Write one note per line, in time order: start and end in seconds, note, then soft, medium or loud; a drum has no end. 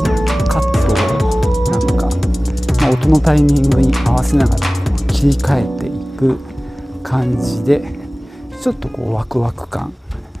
0.00 1.90 E3 medium
0.00 0.02 A3 medium
0.00 1.83 A3 medium
0.00 0.05 B3 medium
0.00 0.08 A4 medium
0.00 0.11 B4 medium
0.05 0.38 B1 loud
0.05 0.15 B1 medium
0.05 0.15 A2 medium
0.05 0.15 E3 loud
0.05 1.85 B3 medium
0.05 0.25 A4 medium
0.05 1.86 A4 medium
0.05 0.25 A5 medium
0.05 kick loud
0.05 closed hi-hat medium
0.11 1.88 B4 medium
0.17 closed hi-hat medium
0.28 0.48 D5 medium
0.28 0.48 D6 medium
0.28 clap loud
0.28 closed hi-hat medium
0.40 0.73 B1 loud
0.40 kick medium
0.40 closed hi-hat medium
0.51 0.71 C#5 medium
0.51 0.71 C#6 medium
0.51 closed hi-hat medium
0.62 closed hi-hat medium
0.74 1.18 B1 loud
0.74 1.10 F#2 loud
0.74 1.18 A2 loud
0.74 1.18 E3 loud
0.74 0.93 D5 medium
0.74 0.94 D6 medium
0.74 kick loud
0.74 closed hi-hat medium
0.74 open hi-hat medium
0.82 closed hi-hat medium
0.89 closed hi-hat medium
0.97 1.16 C#5 medium
0.97 1.17 C#6 medium
0.97 clap loud
0.97 closed hi-hat medium
1.08 1.19 D3 loud
1.08 closed hi-hat medium
1.20 1.42 B1 loud
1.20 1.40 A4 medium
1.20 1.40 A5 medium
1.20 kick loud
1.20 closed hi-hat soft
1.32 closed hi-hat medium
1.42 1.67 B1 loud
1.42 1.86 B4 medium
1.42 1.86 B5 medium
1.42 kick loud
1.42 closed hi-hat medium
1.54 closed hi-hat medium
1.66 1.79 F#3 loud
1.66 closed hi-hat medium
1.73 1.88 B1 loud
1.73 closed hi-hat medium
1.81 3.65 C#4 medium
1.81 closed hi-hat soft
1.86 2.13 B1 loud
1.86 3.67 F#3 medium
1.86 3.68 B3 medium
1.86 kick loud
1.86 closed hi-hat medium
1.91 3.69 D4 medium
1.91 3.71 B4 medium
2.00 closed hi-hat medium
2.11 2.22 F#2 loud
2.11 closed hi-hat medium
2.23 2.67 B1 loud
2.23 kick medium
2.23 closed hi-hat medium
2.34 closed hi-hat medium
2.45 closed hi-hat medium
2.57 closed hi-hat soft
2.63 closed hi-hat medium
2.69 3.02 B2 loud
2.69 kick medium
2.69 closed hi-hat medium
2.74 closed hi-hat medium
2.80 clap loud
2.80 closed hi-hat medium
2.92 closed hi-hat medium
3.03 3.69 B1 loud
3.03 kick medium
3.03 closed hi-hat soft
3.15 closed hi-hat medium
3.26 closed hi-hat medium
3.38 closed hi-hat medium
3.49 closed hi-hat medium
3.56 closed hi-hat medium
3.64 5.48 C#4 medium
3.64 closed hi-hat soft
3.69 4.05 B1 loud
3.69 5.50 F#3 medium
3.69 5.51 B3 medium
3.69 kick loud
3.69 closed hi-hat medium
3.75 5.53 D4 medium
3.75 5.54 B4 medium
3.83 closed hi-hat medium
3.94 clap loud
3.94 closed hi-hat medium
4.06 4.39 B1 loud
4.06 kick medium
4.06 closed hi-hat medium
4.17 closed hi-hat medium
4.28 closed hi-hat soft
4.40 4.84 F#2 loud
4.40 kick medium
4.40 closed hi-hat soft
4.46 closed hi-hat medium
4.52 closed hi-hat medium
4.58 closed hi-hat medium
4.63 clap loud
4.63 closed hi-hat medium
4.75 closed hi-hat medium
4.86 5.08 B1 loud
4.86 kick medium
4.86 closed hi-hat soft
4.98 closed hi-hat medium
5.09 5.45 B1 loud
5.09 kick medium
5.09 closed hi-hat medium
5.21 closed hi-hat medium
5.32 closed hi-hat medium
5.39 5.54 F#2 loud
5.39 closed hi-hat medium
5.47 7.31 C#4 medium
5.47 closed hi-hat soft
5.52 7.33 F#3 medium
5.52 7.34 B3 medium
5.58 7.36 D4 medium
5.58 7.37 B4 medium
7.32 9.16 F#3 medium
7.32 9.15 C#4 medium
7.38 9.16 B3 medium
7.38 9.16 D4 medium
7.44 9.16 E4 medium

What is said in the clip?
カットをなんか、まあ、音のタイミングに合わせながらこう切り替えていく感じでちょっとこうワクワク感